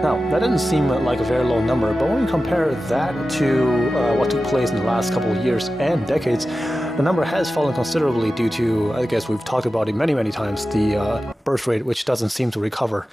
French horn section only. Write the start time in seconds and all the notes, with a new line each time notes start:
Already playing: F#4
0.91 E4
2.90 C#4
3.10 D#4
3.97 G#4
4.43 F#4
5.80 D#4
6.02 C#4
6.23 D#4
7.14 E4
10.35 G#4
11.27 C#5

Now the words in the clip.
Now, that doesn't seem like a very low number, but when we compare that to uh, what took place in the last couple of years and decades, the number has fallen considerably due to, I guess we've talked about it many, many times, the uh, birth rate, which doesn't seem to recover.